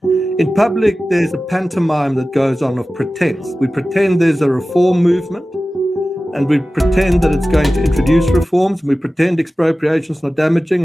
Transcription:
<<
  \new Staff \with { instrumentName = "Synth pluck" } { \time 4/4 \key e \minor \tempo 4 = 142 r1 | r1 | r1 | r1 |
e''4 g''8 a''8 r2 | }
  \new Staff \with { instrumentName = "Nylon-string guitar" } { \time 4/4 \key e \minor fis'4 g'8 fis'8. g'8 a'16 c''8 b'8 | a'4 g'8 a'8. b'8 a'16 g'8 fis'8 | fis'4 g'8 fis'8. g'8 a'16 c''8 b'8 | a'4 g'8 fis'8 g'8. a'16 b'8 r8 |
fis'4 g'8 fis'8. g'8 a'16 c''8 b'8 | }
  \new Staff \with { instrumentName = "Ambient pad" } { \time 4/4 \key e \minor r1 | r1 | r1 | r1 |
<e b e' b'>1 | }
  \new Staff \with { instrumentName = "Harp" } { \time 4/4 \key e \minor <g b e' fis'>1~ | <g b e' fis'>1 | <g b e' fis'>1~ | <g b e' fis'>2~ <g b e' fis'>8 <g b e' fis'>4. |
<fis g b e'>1 | }
  \new Staff \with { instrumentName = "808-style bass" } { \clef bass \time 4/4 \key e \minor r1 | r1 | r1 | r1 |
e,,8. e,,4 g,,8. e,,4 e,8 | }
  \new DrumStaff \with { instrumentName = "Drums" } \drummode { \time 4/4 r4 r4 r4 r4 | r4 r4 r4 r4 | r4 r4 r4 r4 | r4 r4 r4 r4 |
<hh bd>8 hh16 <hh bd>16 hh16 hh16 hh16 <hh bd>16 <hh sn>16 hh16 <hh bd>16 hh16 \tuplet 3/2 { hh16 r16 r16 <hh bd>16 hh16 hh16 } | }
>>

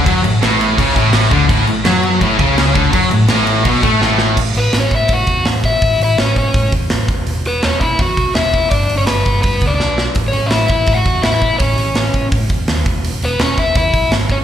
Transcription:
<<
  \new Staff \with { instrumentName = "Overdriven electric guitar" } { \time 4/4 \key a \major \tempo 4 = 166 r1 | r1 | r1 | r8 <b b'>8 <cis' cis''>8 <e' e''>8 <fis' fis''>4 r8 <e' e''>8~ |
<e' e''>8 <e' e''>8 <cis' cis''>8 <cis' cis''>4 r4. | r8 <b b'>8 <cis' cis''>8 <e' e''>8 <fis' fis''>4 <e' e''>4 | <d' d''>8. <cis' cis''>16 <b b'>4 <b b'>8. <d' d''>16 <d' d''>8. r16 | r8 <cis' cis''>8 <e' e''>8 <e' e''>8. <fis' fis''>8. <e' e''>16 <e' e''>8. |
<cis' cis''>2 r2 | r8 <b b'>8 <cis' cis''>8 <e' e''>8 <e' e''>4 r8 <cis' cis''>8 | }
  \new Staff \with { instrumentName = "Distorted electric guitar" } { \clef bass \time 4/4 \key a \major fis8 a,8 a,4 cis8 a,4 d8 | a,8 a,8 fis4 a,8 cis4 d8 | fis8 a,8 a,4 b,8 a8 a,4 | r1 |
r1 | r1 | r1 | r1 |
r1 | r1 | }
  \new Staff \with { instrumentName = "Overdriven electric guitar" } { \clef bass \time 4/4 \key a \major fis8 a,8 a,4 cis8 a,4 d8 | a,8 a,8 fis4 a,8 cis4 d8 | fis8 a,8 a,4 b,8 a8 a,4 | r1 |
r1 | r1 | r1 | r1 |
r1 | r1 | }
  \new Staff \with { instrumentName = "Overdriven electric guitar" } { \clef bass \time 4/4 \key a \major fis8 a,8 a,4 cis8 a,4 d8 | a,8 a,8 fis4 a,8 cis4 d8 | fis8 a,8 a,4 b,8 a8 a,4 | r1 |
r1 | r1 | r1 | r1 |
r1 | r1 | }
  \new Staff \with { instrumentName = "Picked electric bass" } { \clef bass \time 4/4 \key a \major fis,8 a,,8 a,,4 cis,8 a,,4 d,8 | a,,8 a,,8 fis,4 a,,8 cis,4 d,8 | fis,8 a,,8 a,,4 b,,8 a,8 a,,4 | a,,8 a,,8 a,,8 a,,8 a,8 e,8 a,,4 |
a,,8 a,,8 a,,8 a,,8 a,8 e,8 a,,8 e,,8 | e,,8 e,,8 e,,8 e,,8 e,8 b,,8 e,,4 | g,,8 g,,8 g,,8 g,,8 g,8 d,8 b,,4 | a,,8 a,,8 a,,8 a,,8 a,8 e,8 a,,4 |
a,,8 a,,8 a,,8 a,,8 a,8 e,8 dis,8 e,,8 | e,,8 e,,8 e,,8 e,,8 e,8 b,,8 gis,,4 | }
  \new DrumStaff \with { instrumentName = "Drums" } \drummode { \time 4/4 <cymc bd>8 cymc8 <cymc sn>8 cymc8 <cymc bd>8 <cymc bd>8 <cymc sn>8 <cymc bd>8 | <cymc bd>8 cymc8 <cymc sn>8 cymc8 <cymc bd>8 <cymc bd>8 <cymc sn>8 <cymc bd>8 | <cymc bd>8 cymc8 <cymc sn>8 cymc8 <cymc bd>8 <cymc bd>8 sn8 sn8 | <cymc bd>8 hho8 <hho sn>8 <hho bd>8 <hho bd>8 <hho bd>8 <hho sn>8 <hho bd>8 |
<hho bd>8 hho8 <hho sn>8 <hho bd>8 <hho bd>8 <hho bd>8 <hho sn>8 <hho bd>8 | hho8 hho8 <hho sn>8 <hho bd>8 <hho bd>8 <hho bd>8 <hho sn>8 <hho bd>8 | <hho bd>8 hho8 <hho sn>8 <hho bd>8 <hho bd>8 <hho bd>8 sn8 sn8 | <hho bd>8 hho8 <hho sn>8 <hho bd>8 <hho bd>8 <hho bd>8 <hho sn>8 <hho bd>8 |
<hho bd>8 hho8 <hho sn>8 <hho bd>8 <hho bd>8 <hho bd>8 <hho sn>8 <hho bd>8 | hho8 hho8 <hho sn>8 <hho bd>8 <hho bd>8 <hho bd>8 <hho sn>8 <hho bd>8 | }
>>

